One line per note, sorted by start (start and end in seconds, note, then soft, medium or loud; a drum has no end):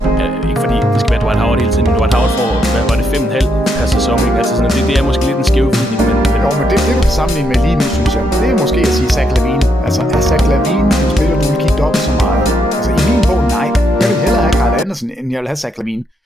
0.00 0.04 G#3 medium
0.00 0.71 G#3 medium
0.00 0.04 C4 medium
0.00 0.72 C4 medium
0.00 0.05 D#4 medium
0.00 0.05 G#4 medium
0.04 0.24 G#1 loud
0.04 0.29 G#3 medium
0.04 0.72 D#4 medium
0.04 0.72 G#4 medium
0.04 high tom soft
0.17 high tom soft
0.43 0.53 G#1 medium
0.43 high tom soft
0.56 1.10 A#3 loud
0.56 mid tom medium
0.69 0.79 G#1 medium
0.82 1.01 G#2 medium
0.82 mid tom medium
0.95 mid tom medium
1.08 1.86 G#3 loud
1.08 kick medium
1.21 1.30 G#1 medium
1.21 mid tom medium
1.33 1.43 G#1 medium
1.33 1.84 G#3 medium
1.33 1.84 C4 medium
1.33 1.84 D#4 medium
1.33 1.85 G#4 medium
1.33 mid tom medium
1.46 1.56 A#1 medium
1.60 floor tom medium
1.72 1.82 C2 medium
1.72 floor tom medium
1.85 1.95 C2 medium
1.85 1.98 A#3 medium
1.85 floor tom medium
1.98 2.08 B1 medium
1.98 floor tom medium
2.11 2.31 A#1 loud
2.11 4.16 D#3 medium
2.11 2.79 G#3 medium
2.11 2.40 A#3 loud
2.11 2.79 C4 medium
2.11 4.16 C4 medium
2.11 2.79 D#4 medium
2.11 8.28 G4 medium
2.11 2.79 G4 medium
2.11 kick loud
2.11 crash medium
2.37 2.64 G#3 medium
2.37 closed hi-hat medium
2.50 2.60 A#1 medium
2.63 2.82 C2 loud
2.63 2.92 F3 medium
2.63 snare loud
2.63 closed hi-hat medium
2.89 3.18 G1 medium
2.89 3.43 G3 loud
2.89 kick medium
2.89 closed hi-hat medium
3.15 closed hi-hat medium
3.40 3.60 G#1 medium
3.40 3.93 G#3 medium
3.40 kick medium
3.40 closed hi-hat medium
3.66 snare loud
3.66 closed hi-hat medium
3.79 3.89 C2 medium
3.92 4.02 C2 medium
3.92 4.09 G#3 medium
3.92 4.17 A#3 medium
3.92 4.09 C4 medium
3.92 4.09 D#4 medium
3.92 4.09 G4 medium
3.92 kick medium
3.92 closed hi-hat medium
4.05 4.15 B1 medium
4.17 4.38 A#1 loud
4.17 6.23 F3 medium
4.17 4.85 G3 medium
4.17 4.85 A#3 medium
4.17 4.47 A#3 loud
4.17 10.35 A#3 medium
4.17 4.86 D4 medium
4.17 8.28 D4 medium
4.17 4.86 F4 medium
4.17 closed hi-hat medium
4.44 4.73 G#3 medium
4.44 closed hi-hat medium
4.57 4.67 A#1 medium
4.70 4.89 D2 medium
4.70 4.98 G3 medium
4.70 snare loud
4.70 closed hi-hat medium
4.96 5.25 C2 medium
4.96 5.50 F3 medium
4.96 kick medium
4.96 closed hi-hat medium
5.21 closed hi-hat medium
5.47 5.67 A#1 medium
5.47 6.01 G3 medium
5.47 kick medium
5.47 closed hi-hat medium
5.73 5.83 A#2 loud
5.73 snare loud
5.73 closed hi-hat medium
5.99 6.09 A#1 medium
5.99 6.16 G3 medium
5.99 6.16 A#3 medium
5.99 6.25 A#3 medium
5.99 6.16 D4 medium
5.99 6.16 F4 medium
5.99 closed hi-hat medium
6.12 6.21 B1 medium
6.24 6.44 A#1 loud
6.24 6.92 G3 medium
6.24 6.92 A#3 medium
6.24 6.53 A#3 loud
6.24 6.93 D4 medium
6.24 6.93 G4 medium
6.24 kick loud
6.24 closed hi-hat loud
6.51 6.76 G#3 medium
6.51 closed hi-hat medium
6.63 6.73 A#1 medium
6.76 7.04 D2 medium
6.76 7.05 F3 medium
6.76 snare loud
6.76 closed hi-hat medium
7.03 7.32 G1 medium
7.03 7.57 G3 loud
7.03 kick medium
7.03 closed hi-hat medium
7.29 closed hi-hat medium
7.54 7.74 A#1 medium
7.54 7.82 A#3 medium
7.54 kick medium
7.54 closed hi-hat medium
7.80 8.15 G3 medium
7.80 snare loud
7.80 closed hi-hat medium
7.93 8.03 D2 medium
8.05 8.16 C2 medium
8.05 8.23 G3 medium
8.05 8.23 A#3 medium
8.05 8.23 D4 medium
8.05 8.23 G4 medium
8.05 kick medium
8.05 closed hi-hat medium
8.16 8.29 B1 medium
8.16 8.23 G3 medium
8.31 8.51 A#1 loud
8.31 8.99 F#3 medium
8.31 8.79 F#3 medium
8.31 8.99 A#3 medium
8.31 8.99 D#4 medium
8.31 12.42 D#4 medium
8.31 10.37 F#4 medium
8.31 9.00 F#4 medium
8.31 closed hi-hat medium
8.58 closed hi-hat medium
8.71 8.81 A#1 medium
8.83 9.03 D2 medium
8.83 snare loud
8.83 closed hi-hat medium
9.10 9.39 C2 medium
9.10 9.38 G#3 medium
9.10 kick medium
9.10 closed hi-hat medium
9.36 9.64 A#3 medium
9.36 kick medium
9.36 closed hi-hat medium
9.61 9.81 A#1 medium
9.61 10.16 F#3 medium
9.61 kick medium
9.61 closed hi-hat medium
9.87 9.97 F#2 loud
9.87 high tom medium
10.01 mid tom medium
10.13 10.23 A#1 loud
10.13 10.30 F#3 medium
10.13 10.30 A#3 medium
10.13 10.40 A#3 medium
10.13 10.30 D#4 medium
10.13 10.30 F#4 medium
10.13 mid tom medium
10.26 10.36 C2 medium
10.26 floor tom medium
10.38 10.58 A#1 loud
10.38 12.44 D#3 medium
10.38 11.06 G#3 medium
10.38 10.64 A#3 loud
10.38 11.06 C4 medium
10.38 12.44 C4 medium
10.38 11.06 D#4 medium
10.38 11.07 G4 medium
10.38 12.44 G4 medium
10.38 12.44 C5 medium
10.38 kick loud
10.38 closed hi-hat medium
10.65 10.94 G#3 medium
10.65 closed hi-hat medium
10.78 10.88 A#1 medium
10.91 11.10 C2 medium
10.91 11.17 F3 medium
10.91 snare loud
10.91 closed hi-hat medium
11.16 11.46 G1 medium
11.16 11.71 G3 medium
11.16 kick medium
11.16 closed hi-hat medium
11.43 closed hi-hat medium
11.68 11.88 G#1 medium
11.68 12.23 G#3 medium
11.68 kick medium
11.68 closed hi-hat medium
11.94 snare loud
11.94 closed hi-hat medium
12.07 12.17 C2 medium
12.20 12.29 C2 loud
12.20 12.37 G#3 medium
12.20 12.40 A#3 medium
12.20 12.37 C4 medium
12.20 12.37 D#4 medium
12.20 12.37 G4 medium
12.20 kick medium
12.20 closed hi-hat medium
12.32 12.42 B1 medium
12.41 12.49 C4 medium
12.45 12.65 A#1 medium
12.45 13.13 G3 medium
12.45 14.83 G3 medium
12.45 13.13 A#3 medium
12.45 14.83 A#3 medium
12.45 12.75 A#3 loud
12.45 13.13 D4 medium
12.45 14.51 D4 medium
12.45 14.51 F4 medium
12.45 13.14 F4 medium
12.45 14.51 A#4 medium
12.45 closed hi-hat medium
12.71 13.01 G#3 medium
12.71 closed hi-hat medium
12.84 12.94 A#1 medium
12.98 13.17 D2 medium
12.98 13.26 G3 medium
12.98 snare loud
12.98 closed hi-hat medium
13.23 13.53 C2 loud
13.23 13.76 A#3 loud
13.23 kick medium
13.23 closed hi-hat medium
13.49 closed hi-hat medium
13.75 13.94 A#1 medium
13.75 14.24 D4 loud
13.75 kick medium
13.75 closed hi-hat medium
14.01 14.10 A#2 medium
14.01 snare loud
14.01 closed hi-hat medium
14.26 14.36 A#1 medium
14.26 14.43 G3 medium
14.26 14.43 A#3 medium
14.26 14.51 A#3 medium
14.26 14.44 D4 medium
14.26 14.44 F4 medium
14.26 closed hi-hat medium
14.39 14.49 B1 medium
14.52 14.72 A#1 loud
14.52 14.83 G3 medium
14.52 14.83 A#3 medium
14.52 14.81 A#3 loud
14.52 14.83 D4 medium
14.52 14.83 G4 medium
14.52 kick loud
14.52 closed hi-hat loud
14.79 14.83 G#3 medium
14.79 closed hi-hat medium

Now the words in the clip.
ikke fordi det skal være Dwight Howard hele tiden, men Dwight Howard får, hvad var det, 5,5 per sæson, ikke? Altså sådan, det, det er måske lidt en skævvridning, men... men... Jo, men det, det du kan sammenligne med lige nu, synes jeg, det er måske at sige Zach Lavine. Altså, er Zach Lavine en spiller, du vil give dobbelt så meget? Altså, i min bog, nej. Jeg vil hellere have Carl Andersen, end jeg vil have Zach Lavine.